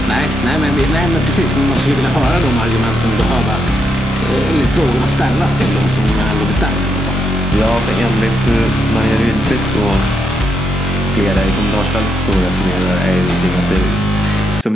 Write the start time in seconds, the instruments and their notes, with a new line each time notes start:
Already playing: fingered electric bass C1, distorted electric guitar C2 G2 C3
0.31 ride
0.57 snare
0.79 fingered electric bass C#1, distorted electric guitar C#2 G#2 C#3, kick, ride
1.27 ride
1.75 fingered electric bass C1, distorted electric guitar C2 G2 C3, snare, ride
2.23 fingered electric bass D#1, distorted electric guitar D#2 A#2 D#3, kick, ride
2.71 ride
3.20 fingered electric bass F1, distorted electric guitar F2 C3 F3, kick, ride
3.68 fingered electric bass C1, distorted electric guitar C2 G2 C3, kick, ride
4.16 ride
4.64 fingered electric bass C#1, distorted electric guitar C#2 G#2 C#3, kick, ride
5.13 ride
5.59 fingered electric bass C1, distorted electric guitar C2 G2 C3, snare, ride
6.08 fingered electric bass D#1, distorted electric guitar D#2 A#2 D#3, kick, ride
6.56 fingered electric bass F#1, distorted electric guitar F#2 C#3 F#3, kick, ride
7.05 ride
7.52 fingered electric bass C1, distorted electric guitar C2 G2 C3, kick, ride
8.00 ride
8.26 snare
8.47 fingered electric bass C#1, distorted electric guitar C#2 G#2 C#3, kick, ride
8.96 ride
9.44 fingered electric bass C1, distorted electric guitar C2 G2 C3, snare, ride
9.92 fingered electric bass D#1, distorted electric guitar D#2 A#2 D#3, kick, ride
10.41 fingered electric bass F#1, distorted electric guitar F#2 C#3 F#3, kick, ride
10.89 ride
11.36 fingered electric bass F1, distorted electric guitar F2 C3 F3, kick, crash
11.84 ride
12.11 snare
12.32 fingered electric bass F#1, distorted electric guitar F#2 C#3 F#3, kick, ride
12.81 ride
13.27 fingered electric bass F1, distorted electric guitar F2 C3 F3, snare, ride
13.76 fingered electric bass G#1, distorted electric guitar G#2 D#3 G#3, kick, ride
14.24 ride